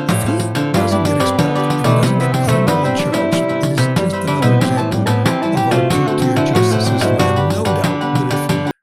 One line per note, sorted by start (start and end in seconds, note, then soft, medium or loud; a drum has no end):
0.09 0.71 A2 medium
0.09 0.51 A2 medium
0.09 0.24 D4 medium
0.09 0.25 A4 medium
0.09 0.25 C5 medium
0.09 0.25 F5 medium
0.09 pandeiro medium
0.26 0.72 A3 medium
0.26 0.72 C4 medium
0.26 0.72 F4 medium
0.26 0.55 A4 medium
0.26 0.54 C5 medium
0.26 0.54 F5 medium
0.26 pandeiro soft
0.40 pandeiro medium
0.55 0.70 D3 medium
0.55 0.72 A4 soft
0.55 0.72 C5 soft
0.55 0.71 F5 medium
0.55 pandeiro medium
0.73 1.15 G2 medium
0.73 1.36 G2 soft
0.73 0.84 F3 medium
0.73 0.84 B3 medium
0.73 0.85 D4 medium
0.73 0.89 F4 soft
0.73 0.92 F4 medium
0.73 0.89 G4 medium
0.73 0.89 B4 medium
0.73 0.89 D5 medium
0.73 pandeiro medium
0.91 1.34 F3 medium
0.91 1.34 B3 medium
0.91 1.35 D4 medium
0.91 1.07 E4 medium
0.91 1.04 G4 soft
0.91 1.04 B4 soft
0.91 1.05 D5 medium
0.91 pandeiro soft
1.05 1.21 D4 loud
1.05 muted cavaquinho stroke soft
1.05 pandeiro medium
1.19 1.35 G2 medium
1.19 1.40 C4 medium
1.19 1.53 G4 medium
1.19 1.52 B4 medium
1.19 1.52 D5 medium
1.19 pandeiro medium
1.38 1.99 D3 medium
1.38 1.80 D3 medium
1.38 1.69 F3 medium
1.38 1.86 B3 medium
1.38 1.69 B3 medium
1.38 1.69 D4 medium
1.38 pandeiro medium
1.55 1.69 G4 medium
1.55 1.69 B4 medium
1.55 1.70 D5 medium
1.55 pandeiro soft
1.70 1.85 F4 medium
1.70 1.85 G4 medium
1.70 1.84 B4 medium
1.70 1.83 D5 medium
1.70 pandeiro medium
1.84 1.99 B2 medium
1.84 2.29 E3 medium
1.84 2.05 A3 medium
1.84 2.29 B3 medium
1.84 2.29 D4 medium
1.84 2.01 G4 medium
1.84 2.01 B4 medium
1.84 2.00 D5 medium
1.84 pandeiro medium
2.03 2.64 C3 medium
2.03 2.44 C3 medium
2.03 2.21 G3 medium
2.03 2.18 E4 soft
2.03 2.18 B4 medium
2.03 2.18 C5 medium
2.03 2.19 E5 medium
2.03 pandeiro medium
2.20 2.35 B3 medium
2.20 2.33 B4 medium
2.20 2.33 C5 medium
2.20 2.33 E5 medium
2.20 pandeiro soft
2.33 2.65 E3 medium
2.33 2.65 B3 soft
2.33 2.49 C4 medium
2.33 2.65 D4 medium
2.33 muted cavaquinho stroke soft
2.33 pandeiro medium
2.48 2.63 C3 medium
2.48 2.68 A3 medium
2.48 2.66 B4 medium
2.48 2.65 C5 medium
2.48 2.65 E5 medium
2.48 pandeiro medium
2.67 3.28 G2 medium
2.67 3.08 G3 medium
2.67 2.86 B3 medium
2.67 2.82 E4 medium
2.67 2.82 B4 medium
2.67 2.83 C5 medium
2.67 2.83 E5 medium
2.67 pandeiro medium
2.84 3.11 E3 medium
2.84 3.11 B3 medium
2.84 3.00 C4 medium
2.84 3.11 D4 medium
2.84 3.12 B4 medium
2.84 3.12 C5 medium
2.84 3.11 E5 medium
2.84 pandeiro soft
2.98 3.15 D4 medium
2.98 pandeiro medium
3.12 3.42 E3 medium
3.12 3.28 G3 medium
3.12 3.42 B3 medium
3.12 3.42 D4 medium
3.12 3.79 E4 medium
3.12 3.30 B4 medium
3.12 3.29 C5 medium
3.12 3.29 E5 medium
3.12 pandeiro medium
3.31 3.93 C3 medium
3.31 3.73 G3 medium
3.31 3.47 E4 medium
3.31 3.47 B4 medium
3.31 3.47 C5 medium
3.31 3.47 E5 medium
3.31 pandeiro medium
3.48 3.92 E3 medium
3.48 3.92 B3 medium
3.48 3.93 D4 medium
3.48 3.62 B4 soft
3.48 3.62 C5 soft
3.48 3.62 E5 soft
3.48 pandeiro soft
3.62 muted cavaquinho stroke soft
3.62 pandeiro medium
3.77 3.93 C3 medium
3.77 4.11 B4 medium
3.77 4.10 C5 medium
3.77 4.10 E5 medium
3.77 pandeiro medium
3.96 4.58 G2 medium
3.96 4.40 E3 medium
3.96 4.38 G3 medium
3.96 4.41 B3 medium
3.96 4.41 D4 medium
3.96 pandeiro medium
4.13 4.27 B4 medium
4.13 4.27 C5 medium
4.13 4.28 E5 medium
4.13 pandeiro soft
4.27 4.43 D4 medium
4.27 4.43 E4 medium
4.27 4.42 B4 medium
4.27 4.42 C5 medium
4.27 4.41 E5 medium
4.27 pandeiro medium
4.42 4.57 B2 medium
4.42 4.87 G3 medium
4.42 4.62 B3 medium
4.42 4.88 C4 medium
4.42 4.88 E4 medium
4.42 4.59 B4 soft
4.42 4.59 C5 medium
4.42 4.58 E5 medium
4.42 pandeiro medium
4.60 5.02 A2 loud
4.60 5.23 A2 medium
4.60 4.79 C4 medium
4.60 4.76 G4 soft
4.60 4.76 C5 medium
4.60 4.76 E5 medium
4.60 4.76 A5 medium
4.60 pandeiro medium
4.77 4.93 E3 medium
4.77 4.91 C5 medium
4.77 4.91 E5 medium
4.77 4.91 A5 medium
4.77 pandeiro soft
4.92 5.08 G3 medium
4.92 5.36 G3 medium
4.92 5.36 C4 medium
4.92 5.37 E4 medium
4.92 muted cavaquinho stroke soft
4.92 pandeiro medium
5.06 5.22 A2 medium
5.06 5.26 B3 medium
5.06 5.23 C5 soft
5.06 5.23 E5 medium
5.06 5.23 A5 medium
5.06 pandeiro medium
5.25 5.67 E3 medium
5.25 5.88 E3 medium
5.25 5.43 C4 medium
5.25 5.40 G4 medium
5.25 5.40 C5 medium
5.25 5.41 E5 medium
5.25 5.41 A5 medium
5.25 pandeiro medium
5.42 5.70 G3 medium
5.42 5.70 C4 medium
5.42 5.57 E4 medium
5.42 5.70 E4 medium
5.42 5.71 C5 medium
5.42 5.71 E5 medium
5.42 5.70 A5 medium
5.42 pandeiro soft
5.56 5.73 G4 loud
5.56 pandeiro medium
5.71 5.86 C3 medium
5.71 6.00 A3 medium
5.71 6.00 C4 medium
5.71 5.92 F4 medium
5.71 6.01 F#4 medium
5.71 5.88 C5 soft
5.71 5.88 E5 medium
5.71 5.87 A5 medium
5.71 pandeiro medium
5.90 6.31 D3 medium
5.90 6.52 D3 medium
5.90 6.05 D4 medium
5.90 6.09 F#4 loud
5.90 6.05 A4 medium
5.90 6.05 C5 medium
5.90 6.05 F#5 medium
5.90 pandeiro medium
6.07 6.22 A3 medium
6.07 6.51 A3 medium
6.07 6.51 C4 medium
6.07 6.51 F#4 medium
6.07 6.20 A4 soft
6.07 6.20 C5 soft
6.07 6.20 F#5 medium
6.07 pandeiro soft
6.20 6.37 C4 medium
6.20 muted cavaquinho stroke soft
6.20 pandeiro medium
6.36 6.51 D3 medium
6.36 6.56 E4 medium
6.36 6.69 A4 medium
6.36 6.69 C5 medium
6.36 6.68 F#5 medium
6.36 pandeiro medium
6.54 7.16 A2 medium
6.54 6.96 A2 loud
6.54 6.98 A3 medium
6.54 6.98 C4 medium
6.54 6.73 F#4 medium
6.54 6.99 F#4 medium
6.54 pandeiro medium
6.71 6.86 A3 medium
6.71 6.85 A4 soft
6.71 6.85 C5 medium
6.71 6.85 F#5 medium
6.71 pandeiro soft
6.85 7.02 C4 medium
6.85 7.01 D4 soft
6.85 7.00 A4 soft
6.85 7.00 C5 medium
6.85 6.99 F#5 medium
6.85 pandeiro medium
7.00 7.16 G#2 medium
7.00 7.45 F#3 medium
7.00 7.45 B3 medium
7.00 7.45 D4 medium
7.00 7.18 E4 medium
7.00 7.17 A4 medium
7.00 7.17 C5 medium
7.00 7.16 F#5 medium
7.00 pandeiro medium
7.18 7.61 G2 loud
7.18 7.81 G2 medium
7.18 7.34 D4 soft
7.18 7.39 F#4 medium
7.18 7.34 G4 medium
7.18 7.34 B4 medium
7.18 7.34 F#5 medium
7.18 pandeiro medium
7.36 7.49 G4 medium
7.36 7.49 B4 medium
7.36 7.49 F#5 medium
7.36 pandeiro soft
7.50 7.82 F#3 medium
7.50 7.82 B3 soft
7.50 7.82 D4 medium
7.50 muted cavaquinho stroke soft
7.50 pandeiro medium
7.65 7.80 G2 medium
7.65 7.82 G4 medium
7.65 7.82 B4 medium
7.65 7.81 F#5 medium
7.65 pandeiro medium
7.84 8.26 D3 medium
7.84 8.46 D3 medium
7.84 7.99 D4 medium
7.84 7.99 G4 medium
7.84 8.00 B4 medium
7.84 8.00 F#5 medium
7.84 pandeiro medium
8.01 8.61 B3 medium
8.01 8.61 D4 medium
8.01 8.30 G4 medium
8.01 8.29 B4 medium
8.01 8.28 F#5 medium
8.01 pandeiro soft
8.15 pandeiro medium
8.30 8.45 D3 medium
8.30 8.47 G4 soft
8.30 8.46 B4 medium
8.30 8.46 F#5 medium
8.30 pandeiro medium
8.49 8.71 G2 medium
8.49 8.71 D3 medium
8.49 8.64 D4 soft
8.49 8.64 G4 medium
8.49 8.64 B4 medium
8.49 8.64 F#5 medium
8.49 pandeiro medium
8.65 8.71 F#3 medium
8.65 8.71 B3 medium
8.65 8.71 D4 medium
8.65 8.71 G4 soft
8.65 8.71 B4 soft
8.65 8.71 F#5 medium
8.65 pandeiro soft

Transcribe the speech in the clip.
If he doesn't get expelled, if he doesn't get criminally charged, it is just another example of our two tier justice system. I have no doubt that if